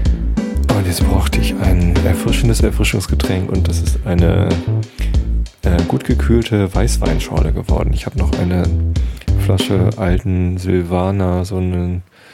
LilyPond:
<<
  \new Staff \with { instrumentName = "Clean electric guitar" } { \time 4/4 \key a \mixolydian \tempo 4 = 94 r8 <a cis' g' b'>16 r8. <a cis' g' b'>16 r16 <a cis' g' b'>16 r8. <a cis' g' b'>16 <a cis' g' b'>16 r8 | r1 | r1 | r1 | }
  \new Staff \with { instrumentName = "Reed electric piano" } { \time 4/4 \key a \mixolydian <a, e>16 <b cis'>16 <g b cis'>16 r8. <g b cis'>16 r16 <a, e>16 <g b cis'>16 <b cis'>16 r16 <a, e>16 r16 <g b cis'>16 <b cis'>16 | r1 | r1 | r1 | }
  \new Staff \with { instrumentName = "Analog synth bass" } { \clef bass \time 4/4 \key a \mixolydian a,,8 r16 cis,16 r8 cis,8 a,,16 r16 g,,16 a,,16 e,16 r16 g,,16 gis,,16 | a,,8 r16 cis,16 r8 e,8 r8 g,8 r16 a,16 r16 gis,,16 | a,,8 r16 cis,16 r8 cis,8 r8 a,,8 g,,16 r16 gis,,16 r16 | a,,8 r16 cis,16 r8 e,8 r8 g,8 r16 a,16 r16 gis,,16 | }
  \new DrumStaff \with { instrumentName = "Drums" } \drummode { \time 4/4 <hh bd>8 hho8 <hc hh sn>8 <hh bd>8 hh8 <hh bd>16 hh16 <hc hh sn>8 hho16 hh16 | <hh bd>8 hh16 hh16 <hh sn>8 hh8 <hh bd>8 <hh bd>8 <hh sn>8 hh8 | <hh bd>8 hh16 hh16 <hh sn>8 hh8 hh8 hh8 <hh sn>8 <hh bd>8 | <hh bd>8 hh16 hh16 <hh sn>8 hh8 <hh bd>8 <hh bd>8 <hh sn>8 hh8 | }
>>